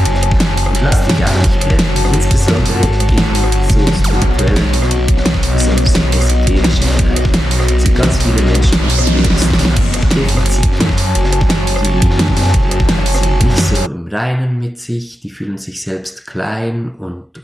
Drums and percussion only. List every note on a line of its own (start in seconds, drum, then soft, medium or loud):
0.05 closed hi-hat medium
0.05 ride loud
0.14 snare soft
0.23 cross-stick soft
0.23 closed hi-hat loud
0.23 ride medium
0.31 kick loud
0.31 snare soft
0.40 snare loud
0.40 closed hi-hat medium
0.40 ride medium
0.57 open hi-hat medium
0.57 ride medium
0.66 cross-stick medium
0.75 closed hi-hat medium
0.75 ride medium
0.92 kick loud
0.92 closed hi-hat loud
0.92 ride medium
1.01 snare medium
1.09 snare loud
1.09 closed hi-hat medium
1.09 ride medium
1.18 kick medium
1.18 snare soft
1.26 snare medium
1.26 open hi-hat medium
1.26 ride medium
1.31 snare medium
1.31 ride medium
1.35 snare loud
1.35 ride medium
1.40 snare medium
1.40 ride medium
1.44 kick loud
1.44 closed hi-hat medium
1.44 ride medium
1.54 ride soft
1.61 cross-stick soft
1.61 closed hi-hat medium
1.61 ride medium
1.70 kick loud
1.70 snare soft
1.79 snare loud
1.79 closed hi-hat medium
1.79 ride medium
1.96 open hi-hat medium
1.96 ride medium
2.05 cross-stick medium
2.05 snare medium
2.14 closed hi-hat medium
2.14 ride medium
2.31 kick loud
2.31 closed hi-hat medium
2.31 ride medium
2.39 snare medium
2.48 snare loud
2.48 closed hi-hat medium
2.48 ride loud
2.57 kick medium
2.57 cross-stick soft
2.57 snare medium
2.66 open hi-hat medium
2.66 ride medium
2.83 closed hi-hat medium
2.83 ride medium
2.92 snare soft
3.00 cross-stick soft
3.00 closed hi-hat medium
3.00 ride medium
3.09 kick loud
3.09 snare soft
3.18 snare loud
3.18 closed hi-hat medium
3.18 ride medium
3.35 open hi-hat medium
3.35 ride medium
3.44 cross-stick soft
3.52 closed hi-hat medium
3.52 ride medium
3.69 kick loud
3.69 closed hi-hat medium
3.69 ride medium
3.78 snare medium
3.87 snare loud
3.87 closed hi-hat medium
3.87 ride medium
3.96 kick medium
3.96 snare soft
4.04 open hi-hat medium
4.04 ride medium
4.13 snare medium
4.22 kick loud
4.22 closed hi-hat medium
4.22 ride medium
4.31 ride soft
4.38 cross-stick soft
4.38 closed hi-hat medium
4.38 ride medium
4.47 kick loud
4.47 snare soft
4.56 snare loud
4.56 closed hi-hat medium
4.56 ride loud
4.73 open hi-hat medium
4.73 ride medium
4.82 cross-stick soft
4.82 snare soft
4.91 closed hi-hat medium
4.91 ride loud
5.08 kick loud
5.08 closed hi-hat loud
5.08 ride medium
5.17 snare medium
5.25 snare loud
5.25 closed hi-hat medium
5.25 ride medium
5.34 kick medium
5.34 cross-stick soft
5.34 snare medium
5.43 open hi-hat medium
5.43 ride medium
5.60 closed hi-hat medium
5.60 ride loud
5.69 snare soft
5.77 cross-stick soft
5.77 closed hi-hat loud
5.77 ride medium
5.86 kick loud
5.86 snare soft
5.95 snare loud
5.95 closed hi-hat medium
5.95 ride medium
6.12 open hi-hat medium
6.12 ride medium
6.21 cross-stick soft
6.29 closed hi-hat medium
6.29 ride medium
6.47 kick loud
6.47 closed hi-hat loud
6.47 ride medium
6.55 snare medium
6.64 snare loud
6.64 closed hi-hat medium
6.64 ride medium
6.73 kick medium
6.73 snare soft
6.82 snare medium
6.82 open hi-hat medium
6.82 ride medium
6.86 snare medium
6.86 ride medium
6.90 snare medium
6.90 ride medium
6.95 snare medium
6.95 ride medium
6.99 kick loud
6.99 closed hi-hat medium
6.99 ride medium
7.08 ride soft
7.16 cross-stick soft
7.16 closed hi-hat loud
7.16 ride medium
7.25 kick loud
7.25 snare soft
7.33 snare loud
7.33 closed hi-hat medium
7.33 ride loud
7.51 open hi-hat medium
7.51 ride medium
7.60 cross-stick soft
7.60 snare medium
7.68 closed hi-hat medium
7.68 ride medium
7.86 kick loud
7.86 closed hi-hat loud
7.86 ride medium
7.95 snare medium
8.03 snare loud
8.03 closed hi-hat medium
8.03 ride loud
8.12 kick medium
8.12 cross-stick soft
8.12 snare medium
8.20 open hi-hat medium
8.20 ride medium
8.38 closed hi-hat medium
8.38 ride medium
8.46 snare soft
8.54 cross-stick soft
8.54 closed hi-hat loud
8.54 ride medium
8.63 kick loud
8.63 snare soft
8.72 snare loud
8.72 closed hi-hat medium
8.72 ride medium
8.90 open hi-hat medium
8.90 ride medium
8.98 cross-stick soft
9.07 snare medium
9.07 closed hi-hat medium
9.07 ride medium
9.16 snare soft
9.19 snare medium
9.24 kick loud
9.24 snare loud
9.24 closed hi-hat loud
9.24 ride medium
9.30 snare medium
9.30 ride medium
9.33 snare loud
9.42 snare medium
9.42 snare loud
9.42 closed hi-hat medium
9.42 ride medium
9.50 kick medium
9.50 snare loud
9.50 ride medium
9.53 snare loud
9.58 snare loud
9.58 open hi-hat medium
9.58 ride medium
9.65 snare loud
9.67 snare loud
9.67 ride medium
9.76 kick loud
9.76 closed hi-hat medium
9.76 crash medium
9.76 ride loud
9.85 ride soft
9.93 cross-stick soft
9.93 closed hi-hat loud
9.93 ride medium
10.03 kick loud
10.03 snare soft
10.10 snare loud
10.10 closed hi-hat medium
10.10 ride medium
10.29 open hi-hat medium
10.29 ride medium
10.37 cross-stick medium
10.37 snare medium
10.46 closed hi-hat medium
10.46 ride medium
10.63 kick loud
10.63 closed hi-hat loud
10.63 ride medium
10.72 snare medium
10.80 snare loud
10.80 closed hi-hat medium
10.80 ride loud
10.89 kick medium
10.89 cross-stick soft
10.89 snare medium
10.97 open hi-hat medium
10.97 ride medium
11.15 closed hi-hat medium
11.15 ride medium
11.24 snare soft
11.33 cross-stick soft
11.33 closed hi-hat loud
11.33 ride medium
11.41 kick loud
11.41 snare soft
11.49 snare loud
11.49 closed hi-hat medium
11.49 ride medium
11.67 open hi-hat medium
11.67 ride medium
11.76 cross-stick medium
11.85 closed hi-hat medium
11.85 ride loud
12.02 kick loud
12.02 closed hi-hat loud
12.02 ride medium
12.10 snare medium
12.19 snare loud
12.19 closed hi-hat medium
12.19 ride loud
12.28 kick medium
12.28 snare soft
12.37 snare medium
12.37 open hi-hat medium
12.37 ride medium
12.41 snare medium
12.41 ride medium
12.45 snare medium
12.45 ride medium
12.49 snare medium
12.49 ride medium
12.54 kick loud
12.54 closed hi-hat medium
12.54 ride medium
12.63 ride soft
12.71 cross-stick soft
12.71 closed hi-hat loud
12.71 ride medium
12.80 kick loud
12.80 snare soft
12.88 snare loud
12.88 closed hi-hat medium
12.88 ride medium
13.06 open hi-hat medium
13.06 ride medium
13.14 cross-stick medium
13.14 snare medium
13.23 closed hi-hat medium
13.23 ride loud
13.41 kick loud
13.41 closed hi-hat loud
13.41 ride medium
13.50 snare medium
13.58 snare loud
13.58 closed hi-hat medium
13.58 ride medium
13.66 kick medium
13.66 cross-stick soft
13.66 snare medium
13.75 open hi-hat medium
13.75 ride medium